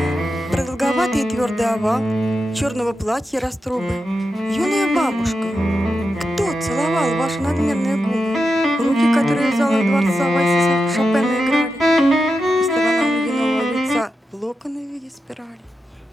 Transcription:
0.00 0.16 F2 medium
0.00 0.18 D3 medium
0.18 0.49 E3 medium
0.49 0.57 F3 medium
0.81 1.12 B3 medium
1.12 1.44 A3 medium
1.45 1.77 G#3 medium
1.77 2.72 A2 soft
1.77 2.76 A3 medium
3.75 4.04 F3 medium
4.05 4.35 G3 medium
4.34 4.65 A3 medium
4.64 4.95 D4 medium
4.94 5.11 C4 medium
5.11 5.27 A#3 medium
5.27 5.57 A3 medium
5.55 5.84 E2 medium
5.55 5.86 G3 medium
5.85 6.01 A3 medium
6.02 6.17 G3 medium
6.17 6.47 F3 medium
6.46 7.43 E3 medium
7.42 7.58 F2 medium
7.59 7.74 A3 medium
7.74 8.04 G3 medium
8.04 8.34 A3 medium
8.35 8.64 E4 medium
8.64 8.79 D4 medium
8.81 8.94 C#4 medium
8.94 9.22 A#3 medium
9.24 9.37 D3 medium
9.39 9.52 C4 medium
9.52 9.66 A#3 medium
9.67 9.81 A3 medium
9.81 10.10 G3 medium
10.09 10.96 F3 loud
10.96 11.24 A3 medium
11.23 11.38 B3 medium
11.39 11.54 C4 medium
11.51 11.59 D4 medium
11.81 11.96 E4 loud
11.98 12.12 C#4 medium
12.11 12.26 D#4 medium
12.28 12.42 E4 medium
12.41 12.70 F#4 medium
12.71 12.99 E4 medium
13.00 13.30 D4 medium
13.30 13.59 C4 medium
13.59 13.75 B3 medium
13.75 13.90 C4 medium
13.89 13.95 D4 medium

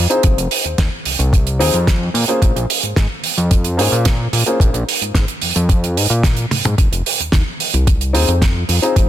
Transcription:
0.10 0.36 C4 medium
0.10 0.36 D#4 medium
0.10 0.36 F4 medium
0.10 0.36 G#4 medium
0.10 0.36 C5 medium
0.10 closed hi-hat medium
0.23 0.34 F1 loud
0.23 kick loud
0.23 closed hi-hat medium
0.37 0.48 F1 loud
0.37 closed hi-hat medium
0.51 open hi-hat loud
0.65 0.76 D#2 soft
0.65 closed hi-hat medium
0.78 0.89 D#2 medium
0.78 kick loud
0.78 snare loud
0.78 closed hi-hat medium
1.05 1.17 C2 soft
1.05 open hi-hat medium
1.19 1.61 C2 medium
1.19 closed hi-hat medium
1.33 kick loud
1.33 closed hi-hat medium
1.47 closed hi-hat medium
1.59 1.71 D#2 loud
1.59 1.76 C4 medium
1.59 1.76 D#4 medium
1.59 1.76 F4 medium
1.59 1.76 G#4 medium
1.59 1.77 C5 medium
1.59 open hi-hat loud
1.74 2.10 F2 loud
1.74 closed hi-hat medium
1.87 kick loud
1.87 snare loud
1.87 closed hi-hat medium
2.14 2.25 A#2 medium
2.14 open hi-hat medium
2.28 2.54 A#3 medium
2.28 2.54 C#4 medium
2.28 2.54 F4 medium
2.28 2.54 G#4 medium
2.28 2.54 C5 medium
2.28 closed hi-hat medium
2.42 2.52 A#1 loud
2.42 kick loud
2.42 closed hi-hat medium
2.56 2.66 A#1 medium
2.56 closed hi-hat medium
2.70 open hi-hat loud
2.83 2.94 G#2 soft
2.83 closed hi-hat medium
2.96 3.07 G#2 medium
2.96 kick loud
2.96 snare loud
2.96 closed hi-hat medium
3.24 open hi-hat medium
3.38 3.80 F2 medium
3.38 closed hi-hat medium
3.51 kick loud
3.51 closed hi-hat loud
3.64 closed hi-hat soft
3.77 3.89 G#2 loud
3.77 3.94 A#3 medium
3.77 3.94 C#4 medium
3.77 3.94 F4 medium
3.77 3.94 G#4 medium
3.77 3.95 C5 loud
3.77 open hi-hat loud
3.92 4.28 A#2 loud
3.92 closed hi-hat medium
4.05 kick loud
4.05 snare loud
4.05 closed hi-hat loud
4.33 4.43 A#2 loud
4.33 open hi-hat loud
4.46 4.72 A#3 medium
4.46 4.72 C#4 medium
4.46 4.72 F4 medium
4.46 4.72 G#4 medium
4.46 4.73 C5 medium
4.46 closed hi-hat medium
4.60 4.71 A#1 loud
4.60 kick loud
4.60 closed hi-hat medium
4.74 4.84 A#1 loud
4.74 closed hi-hat medium
4.89 open hi-hat loud
5.01 5.12 G#2 soft
5.01 closed hi-hat medium
5.15 5.25 G#2 medium
5.15 kick loud
5.15 snare loud
5.15 closed hi-hat medium
5.28 closed hi-hat medium
5.42 5.53 F2 soft
5.42 open hi-hat medium
5.56 5.98 F2 medium
5.56 closed hi-hat medium
5.69 kick loud
5.69 closed hi-hat medium
5.84 closed hi-hat medium
5.96 6.07 G#2 loud
5.96 open hi-hat loud
6.10 6.46 A#2 loud
6.10 closed hi-hat medium
6.23 kick loud
6.23 snare loud
6.23 closed hi-hat loud
6.37 closed hi-hat medium
6.51 6.62 G#2 soft
6.51 open hi-hat medium
6.51 high tom medium
6.65 6.75 G#2 medium
6.65 closed hi-hat medium
6.65 mid tom medium
6.78 6.89 F1 loud
6.78 kick loud
6.78 closed hi-hat medium
6.92 7.02 F1 loud
6.92 closed hi-hat medium
7.06 open hi-hat loud
7.20 7.30 D#2 soft
7.20 closed hi-hat medium
7.32 7.43 D#2 medium
7.32 kick loud
7.32 snare loud
7.32 closed hi-hat medium
7.60 open hi-hat medium
7.74 8.16 C2 medium
7.74 closed hi-hat medium
7.87 kick loud
7.87 closed hi-hat medium
8.01 closed hi-hat medium
8.13 8.25 D#2 loud
8.13 8.30 C4 medium
8.13 8.30 D#4 medium
8.13 8.31 F4 medium
8.13 8.31 G#4 medium
8.13 8.31 C5 loud
8.13 open hi-hat loud
8.28 8.64 F2 loud
8.28 closed hi-hat medium
8.42 kick loud
8.42 snare loud
8.42 closed hi-hat medium
8.69 8.80 F2 loud
8.69 open hi-hat loud
8.82 9.08 C4 medium
8.82 9.08 D#4 medium
8.82 9.08 F4 medium
8.82 9.08 G#4 medium
8.82 9.08 C5 medium
8.82 closed hi-hat medium
8.96 9.07 F1 loud
8.96 kick loud
8.96 closed hi-hat medium

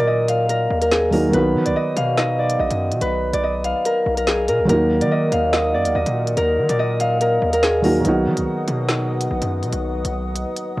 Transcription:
0.00 0.68 A#2 loud
0.00 1.06 D#3 medium
0.00 1.07 F#3 medium
0.00 1.08 A#3 medium
0.00 1.10 D#4 medium
0.00 1.11 F#4 medium
0.00 0.49 A#4 loud
0.00 0.14 D5 medium
0.00 0.27 F5 medium
0.08 1.72 D#5 medium
0.29 1.95 F5 medium
0.29 closed hi-hat medium
0.49 0.81 A#4 medium
0.49 closed hi-hat medium
0.70 1.31 D#2 loud
0.82 1.12 A#4 medium
0.82 closed hi-hat medium
0.92 3.19 G#4 medium
0.92 snare loud
0.92 closed hi-hat medium
1.11 1.27 D#3 medium
1.11 1.29 F#3 soft
1.11 1.34 A#3 soft
1.11 1.34 D#4 soft
1.11 1.40 A#4 medium
1.11 open hi-hat medium
1.15 1.35 F#4 medium
1.29 4.63 D#3 medium
1.29 4.64 F#3 medium
1.33 1.56 B1 loud
1.33 4.65 B3 medium
1.33 4.66 D#4 medium
1.33 3.01 B4 loud
1.33 closed hi-hat medium
1.37 4.67 F#4 medium
1.54 1.67 F#3 loud
1.65 1.75 B1 loud
1.65 1.82 D5 medium
1.65 closed hi-hat medium
1.76 2.17 D#5 medium
1.96 2.57 B2 loud
1.96 3.63 F5 medium
1.96 closed hi-hat medium
2.17 2.45 D#5 loud
2.17 snare loud
2.39 2.66 D5 medium
2.49 closed hi-hat medium
2.59 2.70 A#1 loud
2.59 3.40 D#5 medium
2.70 2.93 F#2 loud
2.70 closed hi-hat medium
2.91 3.01 B2 loud
2.91 closed hi-hat medium
3.01 3.32 B1 loud
3.01 3.92 B4 loud
3.01 closed hi-hat medium
3.33 3.74 B1 loud
3.33 3.50 D5 medium
3.33 closed hi-hat medium
3.44 5.07 D#5 medium
3.64 5.31 F5 medium
3.64 closed hi-hat medium
3.85 4.17 A#4 medium
3.85 closed hi-hat medium
4.06 4.50 B1 loud
4.17 4.48 A#4 medium
4.17 closed hi-hat medium
4.27 6.55 G#4 medium
4.27 snare loud
4.27 closed hi-hat medium
4.48 4.61 B2 loud
4.48 4.69 A#4 medium
4.48 closed hi-hat medium
4.59 4.69 B1 loud
4.65 7.78 D#3 medium
4.65 7.79 F#3 medium
4.69 5.03 D#2 loud
4.69 7.80 A#3 medium
4.69 7.81 D#4 medium
4.69 8.01 A#4 medium
4.69 6.37 A#4 loud
4.69 10.80 D#5 medium
4.69 8.01 F#5 medium
4.69 10.80 D#6 medium
4.69 closed hi-hat medium
4.73 7.82 F#4 medium
5.01 5.31 D#3 loud
5.01 5.17 D5 medium
5.01 closed hi-hat medium
5.11 5.53 D#5 medium
5.32 5.76 D#2 loud
5.32 6.99 F5 medium
5.32 closed hi-hat medium
5.53 5.80 D#5 medium
5.53 snare loud
5.74 5.87 F#2 medium
5.74 6.01 D5 medium
5.85 5.95 D#2 loud
5.85 closed hi-hat medium
5.95 6.06 D#2 loud
5.95 6.75 D#5 medium
6.06 6.36 A#2 loud
6.06 closed hi-hat medium
6.27 closed hi-hat medium
6.37 6.59 D#2 loud
6.37 7.21 A#4 loud
6.37 closed hi-hat medium
6.58 6.69 D#3 loud
6.69 7.39 A#2 loud
6.69 6.85 D5 medium
6.69 closed hi-hat medium
6.79 8.57 D#5 medium
7.00 8.67 F5 medium
7.00 closed hi-hat medium
7.21 7.53 A#4 medium
7.21 closed hi-hat medium
7.42 8.02 D#2 loud
7.53 7.84 A#4 medium
7.53 closed hi-hat medium
7.63 9.90 G#4 medium
7.63 snare loud
7.63 closed hi-hat medium
7.82 7.99 D#3 medium
7.82 8.01 F#3 soft
7.82 8.05 A#3 soft
7.82 8.05 D#4 soft
7.82 9.96 A#4 medium
7.82 open hi-hat medium
7.86 8.06 F#4 medium
8.00 10.80 D#3 medium
8.00 10.80 F#3 medium
8.04 8.27 B1 loud
8.04 10.80 B3 medium
8.04 10.80 D#4 medium
8.04 10.80 B4 medium
8.04 10.80 F#5 medium
8.04 closed hi-hat medium
8.09 10.80 F#4 medium
8.26 8.38 F#3 loud
8.37 8.46 B1 loud
8.37 closed hi-hat medium
8.68 9.28 B2 loud
8.68 closed hi-hat medium
8.89 snare loud
9.21 closed hi-hat medium
9.31 9.41 A#1 loud
9.42 9.64 F#2 loud
9.42 closed hi-hat medium
9.63 9.72 B2 loud
9.63 closed hi-hat medium
9.73 10.03 B1 loud
9.73 closed hi-hat medium
10.05 10.45 B1 loud
10.05 closed hi-hat medium
10.36 closed hi-hat medium
10.57 closed hi-hat medium

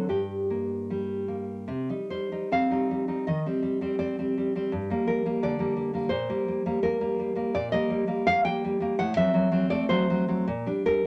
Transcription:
0.09 1.65 G2 soft
0.09 0.86 G4 medium
0.50 1.27 A#3 soft
0.90 1.70 G3 soft
1.28 1.69 A#3 soft
1.68 1.88 C3 medium
1.89 2.10 G3 soft
1.89 2.31 D#4 soft
2.10 2.31 G3 soft
2.10 2.49 C5 medium
2.32 2.69 G3 soft
2.32 2.70 D#4 soft
2.52 3.26 C4 soft
2.52 3.24 F5 medium
2.70 2.90 G3 soft
2.70 3.07 D#4 soft
2.91 3.06 G3 soft
3.08 3.24 G3 soft
3.08 3.24 D#4 soft
3.27 3.45 D#3 medium
3.27 3.97 D#5 medium
3.46 3.61 G3 soft
3.46 3.81 C4 soft
3.63 3.80 G3 soft
3.81 4.18 G3 soft
3.81 3.98 C4 soft
3.99 4.18 C4 soft
3.99 4.69 D5 medium
4.19 4.36 G3 soft
4.19 4.55 C4 soft
4.38 4.54 G3 soft
4.55 4.71 G3 soft
4.55 4.71 C4 soft
4.72 4.89 G2 medium
4.90 5.07 G3 soft
4.90 5.25 A#3 soft
5.07 5.24 G3 soft
5.07 5.42 A#4 medium
5.25 5.58 G3 soft
5.25 5.59 A#3 soft
5.43 6.10 D3 soft
5.43 6.09 D5 medium
5.59 5.75 G3 soft
5.59 5.93 A#3 soft
5.76 5.92 G3 medium
5.93 6.10 G3 soft
5.93 6.11 A#3 soft
6.09 6.28 A#2 medium
6.09 6.78 C5 medium
6.30 6.47 G3 soft
6.30 6.65 A#3 soft
6.48 6.65 G3 soft
6.66 7.00 G3 soft
6.66 6.82 A#3 medium
6.83 7.00 A#3 medium
6.83 7.52 A#4 medium
7.01 7.18 G3 soft
7.01 7.35 A#3 medium
7.19 7.34 G3 medium
7.35 7.53 G3 soft
7.35 7.53 A#3 soft
7.54 7.73 A#2 medium
7.54 7.72 D5 medium
7.72 7.89 G3 soft
7.72 8.07 A#3 medium
7.72 8.25 D#5 medium
7.90 8.06 G3 medium
8.07 8.45 G3 soft
8.07 8.27 A#3 medium
8.27 8.45 A#3 medium
8.27 8.44 F5 loud
8.45 8.63 G3 medium
8.45 8.81 A#3 medium
8.45 8.97 G5 loud
8.65 8.79 G3 medium
8.80 8.97 G3 medium
8.80 8.98 A#3 medium
8.99 9.17 A2 medium
8.99 9.17 F#5 loud
9.17 9.33 F#3 medium
9.17 9.51 C4 medium
9.17 9.70 E5 medium
9.34 9.50 F#3 medium
9.51 9.69 F#3 medium
9.51 9.89 C4 medium
9.70 10.47 A3 medium
9.70 9.89 D5 loud
9.89 10.09 F#3 medium
9.89 10.27 C4 medium
9.89 10.44 C5 medium
10.10 10.27 F#3 medium
10.28 10.46 F#3 medium
10.28 10.46 C4 medium
10.47 10.66 A#2 medium
10.66 10.85 G3 soft
10.66 11.04 D4 medium
10.86 11.04 G3 medium
10.86 11.06 A#4 medium

